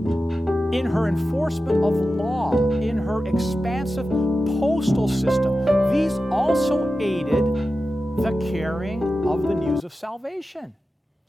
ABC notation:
X:1
M:3/4
L:1/16
Q:1/4=74
K:Em
V:1 name="Felt piano"
z2 G6 A4 | B8- B2 z2 | z2 c2 d4 c4 | B4 A4 G F E D |]
V:2 name="Felt piano" clef=bass
E,,4 E,4 [G,D]4 | D,,4 F,4 [A,D]4 | C,,4 G,4 [DE]4 | D,,4 F,4 D4 |]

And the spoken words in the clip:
In her enforcement of law, in her expansive postal system, these also aided the carrying of the news of salvation.